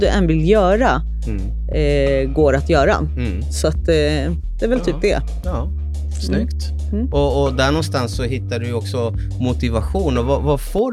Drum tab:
HH |x--xx--xx--xx--x|x--xx--xx--xx--x|x--xx--xx--xx--x|x--xx--xx--xx--x|
SD |------------r---|------------r---|------------r---|------------r---|
BD |o---------o-----|o-----o---------|o---------o-----|o-----o---o-----|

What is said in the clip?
du än vill göra mm. eh, går att göra. Mm. Så att, eh, det är väl typ ja. typ det. Ja, snyggt. Mm. Mm. Och, och, där någonstans så hittar du också motivation. Och var, var får